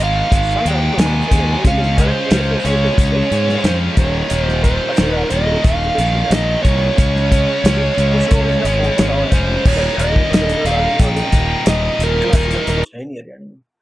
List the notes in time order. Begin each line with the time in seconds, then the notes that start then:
Already playing: G#2 D#3
0.00 G#1 G#3 F5
0.30 G#1 G#2 D#3 G#3, kick, closed hi-hat
0.62 D#2 G#2 D#3 G#3, closed hi-hat
0.68 G5
0.98 D#2 G#2 D#3 G#3 G#5, snare, closed hi-hat
1.30 D#2 G#2 D#3 G#3, kick, closed hi-hat
1.64 C#2 C#3 G#3 C#4 F5, kick, closed hi-hat
1.83 snare
1.97 C#3 G#3 C#4 C5, kick, closed hi-hat
2.30 C#2 C#3 G#3 C#4, snare, closed hi-hat
2.63 C#2 C#3 G#3 C#4 C#5, closed hi-hat
2.96 C#2 C#3 G#3 C#4, kick, closed hi-hat
3.30 G#2 C#3 G#3 C#4, closed hi-hat
3.49 snare
3.63 F2 C#3 G#3 C#4 C5, snare, closed hi-hat
3.96 D#1 D#2 A#2 D#3 C#5, kick, closed hi-hat
4.29 D#1 D#2 A#2 D#3, closed hi-hat
4.43 C5
4.49 snare
4.63 D#2 A#2 D#3 C5, kick, closed hi-hat
4.96 D#1 D#2 A#2 D#3, snare, closed hi-hat
5.16 A#4
5.30 D#1 D#2 A#2 D#3 D#5, closed hi-hat
5.62 D#1 D#2 A#2 D#3 F5, kick, closed hi-hat
5.97 A#1 D#2 A#2 D#3, closed hi-hat
6.29 A#1 D#2 A#2 D#3 D#5, snare, closed hi-hat
6.62 C2 D#2 A#2 D#3 C#5, kick, closed hi-hat
6.96 C#2 C#3 G#3 C#4, kick, closed hi-hat
7.16 snare
7.30 C#3 G#3 C#4, kick, closed hi-hat
7.64 C#2 C#3 G#3 C#4, snare, closed hi-hat
7.97 C#2 C#3 G#3 C#4, closed hi-hat
8.30 C#2 C#3 G#3 C#4, kick, closed hi-hat
8.64 G#1 C#3 G#3 C#4, closed hi-hat
8.83 snare
8.98 G#1 C#3 G#3 C#4, snare, closed hi-hat
9.32 F1 C#3 G#3 C#4 C5, kick, closed hi-hat
9.65 D#1 D#2 A#2 D#3 G3 A#3 D#4 C#5, kick, crash
9.98 D#1 D#5, closed hi-hat
10.16 kick
10.32 D#1, snare, closed hi-hat
10.49 closed hi-hat
10.64 D#1 D#3 G3 A#3 D#4 F5, closed hi-hat
10.69 D#2 A#2
10.99 A#1 G5, kick, closed hi-hat
11.17 closed hi-hat
11.32 D#1, kick, snare, closed hi-hat
11.66 D#1 D#5, snare, closed hi-hat
11.99 D#1, closed hi-hat
12.03 A#4
12.33 D#1 D#2 A#2 D#3 G3 A#3 D#4, kick, closed hi-hat
12.51 closed hi-hat
12.67 D#1, snare, closed hi-hat